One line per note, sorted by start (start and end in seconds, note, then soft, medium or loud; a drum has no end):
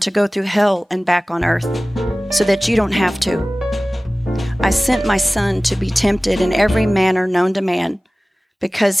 0.09 closed hi-hat soft
0.41 closed hi-hat soft
0.75 closed hi-hat medium
1.08 closed hi-hat soft
1.40 2.04 A#1 medium
1.40 brush sweep soft
1.40 kick soft
1.63 1.74 C4 medium
1.63 1.74 D4 medium
1.63 1.74 F4 medium
1.63 1.74 A4 medium
1.74 snare medium
1.74 hi-hat pedal medium
1.95 2.06 A#3 medium
1.95 2.07 C4 medium
1.95 2.07 F4 medium
1.95 2.07 A4 medium
1.95 2.09 A#4 medium
1.95 snare soft
2.07 2.57 G1 medium
2.07 2.29 C#5 medium
2.07 brush sweep soft
2.07 kick soft
2.30 2.60 D5 medium
2.40 snare medium
2.40 hi-hat pedal soft
2.61 2.73 A#1 medium
2.61 snare soft
2.73 3.24 C2 medium
2.73 brush sweep soft
2.73 kick soft
2.95 3.06 A#3 medium
2.95 3.06 D4 medium
2.95 3.06 D#4 medium
2.95 3.06 G4 medium
3.07 snare medium
3.07 hi-hat pedal medium
3.27 3.38 F#2 medium
3.27 3.38 A3 medium
3.27 3.38 C#4 medium
3.27 3.39 D#4 medium
3.27 3.39 F#4 medium
3.27 3.39 A#4 medium
3.39 4.02 B1 medium
3.39 3.61 B4 medium
3.39 brush sweep soft
3.39 kick soft
3.61 3.91 C#5 medium
3.72 snare medium
3.72 hi-hat pedal medium
3.92 snare soft
4.05 4.55 A#1 medium
4.05 brush sweep soft
4.05 kick soft
4.26 4.37 A3 medium
4.26 4.37 C4 soft
4.26 4.37 D4 medium
4.26 4.37 F4 medium
4.38 snare medium
4.38 hi-hat pedal medium
4.59 4.70 B1 medium
4.59 4.70 A3 medium
4.59 4.70 C4 medium
4.59 4.71 D4 medium
4.59 4.71 F4 medium
4.59 4.71 A#4 medium
4.71 5.33 F1 medium
4.71 4.92 C#5 medium
4.71 brush sweep soft
4.71 kick soft
4.92 5.23 D5 medium
4.92 snare medium
4.92 ride medium
5.04 hi-hat pedal medium
5.25 snare soft
5.36 5.99 A#1 medium
5.36 brush sweep soft
5.36 kick soft
5.70 snare medium
5.70 hi-hat pedal medium
5.90 snare soft
6.02 6.65 F1 medium
6.02 brush sweep soft
6.02 kick soft
6.35 6.54 A3 medium
6.35 6.55 C4 medium
6.35 6.55 D4 medium
6.35 6.55 F4 medium
6.35 snare medium
6.35 hi-hat pedal medium
6.56 snare soft
6.68 6.88 A#1 medium
6.68 6.87 A3 medium
6.68 6.88 C4 medium
6.68 6.88 D4 medium
6.68 6.88 F4 medium
6.68 6.89 D5 medium
6.68 kick medium
6.68 snare medium
6.68 crash medium